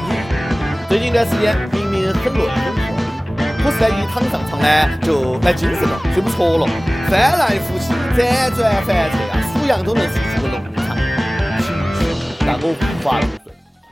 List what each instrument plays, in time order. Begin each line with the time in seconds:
Already playing: lead electric guitar B4
0.01 picked electric bass E1
0.10 picked electric bass A1, overdriven electric guitar A2 A3, lead electric guitar G4, snare, floor tom
0.20 picked electric bass E1, overdriven electric guitar E2
0.30 picked electric bass E1, overdriven electric guitar E2 E3, lead electric guitar G4, kick, floor tom
0.50 picked electric bass E1, overdriven electric guitar E2, kick, snare, floor tom
0.60 picked electric bass D2, overdriven electric guitar D3 D4, kick
0.71 lead electric guitar E4, muted overdriven electric guitar stroke, muted picked electric bass stroke, floor tom
0.82 muted overdriven electric guitar stroke, muted picked electric bass stroke
0.90 picked electric bass E1, overdriven electric guitar E2, snare, floor tom
1.01 picked electric bass E1, overdriven electric guitar E2
1.11 picked electric bass E1, overdriven electric guitar E2, floor tom
1.22 picked electric bass E1, overdriven electric guitar E2
1.31 picked electric bass E1, overdriven electric guitar E2 E3, snare, floor tom
1.52 picked electric bass B1, overdriven electric guitar B2 B3, kick, floor tom
1.63 muted overdriven electric guitar stroke, muted picked electric bass stroke
1.73 picked electric bass E1, overdriven electric guitar E2, lead electric guitar E5, snare, floor tom
1.85 picked electric bass E1, overdriven electric guitar E2
1.94 picked electric bass E1, overdriven electric guitar E2, floor tom
2.04 picked electric bass E1, overdriven electric guitar E2
2.14 picked electric bass A1, overdriven electric guitar A2 A3, kick, snare, floor tom
2.21 lead electric guitar D5
2.26 picked electric bass A1, overdriven electric guitar A2
2.35 picked electric bass A2, overdriven electric guitar A3 A4, lead electric guitar D5, kick, floor tom
2.47 picked electric bass C2, overdriven electric guitar C3 C4
2.56 lead electric guitar B4, snare, floor tom
2.67 muted picked electric bass stroke, muted overdriven electric guitar stroke
2.77 picked electric bass A1, overdriven electric guitar A2 A3, lead electric guitar A4, kick, floor tom
2.87 picked electric bass A1, overdriven electric guitar A2
2.98 snare, floor tom
3.08 muted overdriven electric guitar stroke, muted picked electric bass stroke
3.19 floor tom
3.28 picked electric bass A1, overdriven electric guitar A2
3.38 picked electric bass D2, overdriven electric guitar D3 D4, lead electric guitar G5, snare, floor tom
3.48 picked electric bass A1, overdriven electric guitar A2
3.58 picked electric bass A1, overdriven electric guitar A2 A3, kick, floor tom
3.79 picked electric bass A1, overdriven electric guitar A2, lead electric guitar D5, kick, snare, floor tom
3.90 picked electric bass G2, overdriven electric guitar G3 G4, kick
4.00 lead electric guitar B4, muted overdriven electric guitar stroke, muted picked electric bass stroke, floor tom
4.10 muted overdriven electric guitar stroke, muted picked electric bass stroke
4.20 picked electric bass A1, overdriven electric guitar A2, lead electric guitar A4, snare, floor tom
4.31 picked electric bass A1, overdriven electric guitar A2
4.41 picked electric bass A1, overdriven electric guitar A2, floor tom
4.51 picked electric bass A1, overdriven electric guitar A2
4.60 overdriven electric guitar A2 A3, snare, floor tom
4.64 picked electric bass A1
4.80 picked electric bass E2, overdriven electric guitar E3 E4, kick, floor tom
4.92 muted overdriven electric guitar stroke, muted picked electric bass stroke
5.02 picked electric bass A1, overdriven electric guitar A2, snare, floor tom
5.13 picked electric bass A1, overdriven electric guitar A2
5.22 picked electric bass A1, overdriven electric guitar A2, floor tom
5.34 picked electric bass A1, overdriven electric guitar A2
5.42 picked electric bass E1, overdriven electric guitar E2 E3, kick, snare, floor tom
5.54 picked electric bass E1, overdriven electric guitar E2
5.63 picked electric bass E2, overdriven electric guitar E3 E4, kick, floor tom
5.74 picked electric bass G1, overdriven electric guitar G2 G3
5.84 lead electric guitar D5, snare, floor tom
5.95 muted overdriven electric guitar stroke, muted picked electric bass stroke
6.04 picked electric bass E1, overdriven electric guitar E2 E3, lead electric guitar G4, kick, floor tom
6.14 picked electric bass E1, overdriven electric guitar E2
6.26 lead electric guitar B4, snare, floor tom
6.34 muted overdriven electric guitar stroke, muted picked electric bass stroke
6.47 floor tom
6.55 picked electric bass E1, overdriven electric guitar E2
6.65 picked electric bass A1, overdriven electric guitar A2 A3, lead electric guitar G4, snare, floor tom
6.76 picked electric bass E1, overdriven electric guitar E2
6.86 picked electric bass E1, overdriven electric guitar E2 E3, lead electric guitar G4, kick, floor tom
7.07 picked electric bass E1, overdriven electric guitar E2, kick, snare, floor tom
7.16 picked electric bass D2, overdriven electric guitar D3 D4, kick
7.27 lead electric guitar E4, muted overdriven electric guitar stroke, muted picked electric bass stroke, floor tom
7.38 muted overdriven electric guitar stroke, muted picked electric bass stroke
7.48 picked electric bass E1, overdriven electric guitar E2, snare, floor tom
7.59 picked electric bass E1, overdriven electric guitar E2
7.69 picked electric bass E1, overdriven electric guitar E2, floor tom
7.80 picked electric bass E1, overdriven electric guitar E2
7.90 picked electric bass E1, overdriven electric guitar E2 E3, snare, floor tom
8.10 picked electric bass B1, overdriven electric guitar B2 B3, kick, floor tom
8.21 muted overdriven electric guitar stroke, muted picked electric bass stroke
8.30 picked electric bass E1, overdriven electric guitar E2, lead electric guitar E5, snare, floor tom
8.40 picked electric bass E1, overdriven electric guitar E2
8.50 picked electric bass E1, overdriven electric guitar E2, floor tom
8.60 picked electric bass E1, overdriven electric guitar E2
8.70 picked electric bass A1, overdriven electric guitar A2 A3, kick, snare, floor tom
8.78 picked electric bass A1, overdriven electric guitar A2, lead electric guitar D5
8.92 picked electric bass A2, overdriven electric guitar A3 A4, lead electric guitar D5, kick, floor tom
9.02 picked electric bass C2, overdriven electric guitar C3 C4
9.13 lead electric guitar B4, snare, floor tom
9.23 muted picked electric bass stroke, muted overdriven electric guitar stroke
9.33 picked electric bass A1, overdriven electric guitar A2 A3, lead electric guitar A4, kick, floor tom
9.42 picked electric bass A1, overdriven electric guitar A2
9.55 snare, floor tom
9.64 muted picked electric bass stroke, muted overdriven electric guitar stroke
9.76 floor tom
9.83 picked electric bass A1, overdriven electric guitar A2
9.94 picked electric bass D2, overdriven electric guitar D3 D4, lead electric guitar G5, snare, floor tom
10.05 picked electric bass A1, overdriven electric guitar A2
10.15 picked electric bass A1, overdriven electric guitar A2 A3, kick, floor tom
10.36 picked electric bass A1, overdriven electric guitar A2, kick, snare, floor tom
10.45 picked electric bass G2, overdriven electric guitar G3 G4, kick
10.56 muted overdriven electric guitar stroke, muted picked electric bass stroke, floor tom
10.67 muted overdriven electric guitar stroke, muted picked electric bass stroke
10.76 picked electric bass A1, overdriven electric guitar A2, lead electric guitar G5, snare, floor tom
10.87 picked electric bass A1, overdriven electric guitar A2
10.97 picked electric bass C2, overdriven electric guitar C3 C4, kick, floor tom
11.17 picked electric bass A1, overdriven electric guitar A2 A3, snare, floor tom
11.38 picked electric bass G1, overdriven electric guitar G2 G3, kick, floor tom
11.49 picked electric bass A1, overdriven electric guitar A2 A3
11.59 picked electric bass G1, overdriven electric guitar G2 G3, lead electric guitar E5, snare, floor tom
11.80 lead electric guitar E5, floor tom
12.00 picked electric bass E1, overdriven electric guitar E2 E3, kick, snare, crash
12.10 picked electric bass E1, overdriven electric guitar E2
12.21 ride
12.30 muted overdriven electric guitar stroke, muted picked electric bass stroke
12.40 picked electric bass D2, overdriven electric guitar D3 D4, kick, snare, ride
12.51 picked electric bass E1, overdriven electric guitar E2
12.59 muted overdriven electric guitar stroke, muted picked electric bass stroke, ride
12.71 muted overdriven electric guitar stroke, muted picked electric bass stroke
12.81 picked electric bass G1, overdriven electric guitar G2 G3, kick, snare, ride
12.92 picked electric bass E1, overdriven electric guitar E2
13.01 muted overdriven electric guitar stroke, muted picked electric bass stroke, ride
13.11 picked electric bass D2, overdriven electric guitar D3 D4
13.22 muted overdriven electric guitar stroke, muted picked electric bass stroke, kick, snare, ride